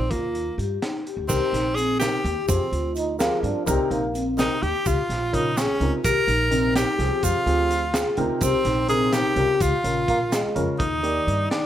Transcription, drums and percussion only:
0.11 kick medium
0.11 closed hi-hat medium
0.35 closed hi-hat soft
0.59 closed hi-hat medium
0.82 snare medium
0.82 closed hi-hat medium
1.07 closed hi-hat soft
1.29 kick loud
1.29 crash medium
1.29 shaker medium
1.54 snare soft
1.54 closed hi-hat medium
1.77 closed hi-hat medium
1.77 shaker soft
2.01 snare medium
2.01 closed hi-hat medium
2.01 shaker soft
2.25 closed hi-hat medium
2.49 kick loud
2.49 closed hi-hat medium
2.49 shaker soft
2.73 closed hi-hat medium
2.95 closed hi-hat medium
2.95 shaker soft
3.20 snare loud
3.20 closed hi-hat medium
3.20 shaker soft
3.44 closed hi-hat soft
3.67 kick loud
3.67 closed hi-hat medium
3.67 shaker medium
3.91 closed hi-hat medium
4.15 closed hi-hat medium
4.15 shaker soft
4.38 snare loud
4.38 closed hi-hat medium
4.38 shaker soft
4.63 closed hi-hat medium
4.86 kick loud
4.86 closed hi-hat medium
4.86 shaker medium
5.10 snare soft
5.10 closed hi-hat medium
5.34 kick medium
5.34 closed hi-hat medium
5.57 snare loud
5.57 closed hi-hat medium
5.57 shaker soft
5.81 closed hi-hat medium
6.04 kick loud
6.04 closed hi-hat medium
6.04 shaker medium
6.28 closed hi-hat medium
6.52 closed hi-hat medium
6.52 shaker soft
6.76 snare loud
6.76 closed hi-hat medium
6.76 shaker soft
7.00 snare soft
7.00 closed hi-hat medium
7.23 kick loud
7.23 closed hi-hat medium
7.23 shaker soft
7.47 closed hi-hat medium
7.71 closed hi-hat medium
7.71 shaker soft
7.94 snare loud
7.94 closed hi-hat medium
7.94 shaker soft
8.17 closed hi-hat soft
8.41 kick medium
8.41 closed hi-hat medium
8.41 shaker medium
8.65 snare soft
8.65 closed hi-hat medium
8.88 closed hi-hat medium
8.88 shaker soft
9.13 snare loud
9.13 closed hi-hat medium
9.13 shaker soft
9.36 closed hi-hat medium
9.60 kick loud
9.60 closed hi-hat medium
9.60 shaker medium
9.85 closed hi-hat medium
10.08 kick medium
10.08 closed hi-hat medium
10.32 snare loud
10.32 closed hi-hat medium
10.32 shaker soft
10.56 closed hi-hat medium
10.80 kick loud
10.80 closed hi-hat medium
11.04 closed hi-hat medium
11.28 closed hi-hat medium
11.51 snare medium
11.51 closed hi-hat medium

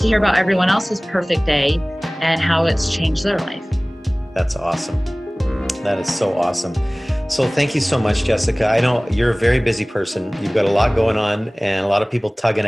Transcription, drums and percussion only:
0.00 kick loud
0.00 closed hi-hat medium
0.35 closed hi-hat medium
0.69 snare loud
0.69 clap medium
0.69 closed hi-hat loud
1.03 closed hi-hat medium
1.35 kick medium
1.35 closed hi-hat medium
1.56 snare soft
1.69 kick medium
1.69 closed hi-hat medium
2.02 snare loud
2.02 clap loud
2.02 closed hi-hat medium
2.36 closed hi-hat medium
2.70 kick loud
2.70 closed hi-hat medium
3.04 kick loud
3.04 closed hi-hat medium
3.25 snare soft
3.38 snare loud
3.38 clap loud
3.38 closed hi-hat loud
3.72 kick medium
3.72 closed hi-hat medium
4.04 kick medium
4.04 closed hi-hat medium
4.39 kick medium
4.39 closed hi-hat medium
4.72 snare loud
4.72 clap medium
4.72 closed hi-hat medium
4.93 kick medium
5.06 closed hi-hat medium
5.40 kick loud
5.40 closed hi-hat medium
5.75 closed hi-hat medium
6.08 snare loud
6.08 clap loud
6.08 closed hi-hat loud
6.43 closed hi-hat medium
6.74 kick loud
6.74 closed hi-hat medium
6.96 snare soft
7.08 kick medium
7.08 closed hi-hat medium
7.42 snare loud
7.42 clap loud
7.42 closed hi-hat medium
7.76 closed hi-hat medium
8.10 kick loud
8.10 closed hi-hat medium
8.44 kick loud
8.44 closed hi-hat medium
8.65 snare soft
8.78 snare loud
8.78 clap medium
8.78 closed hi-hat medium
9.11 kick medium
9.11 closed hi-hat medium
9.44 kick medium
9.44 closed hi-hat medium
9.78 closed hi-hat medium
10.11 closed hi-hat medium
10.33 snare medium
10.45 snare loud
10.45 closed hi-hat medium
10.66 snare medium
10.79 kick loud
10.79 snare medium

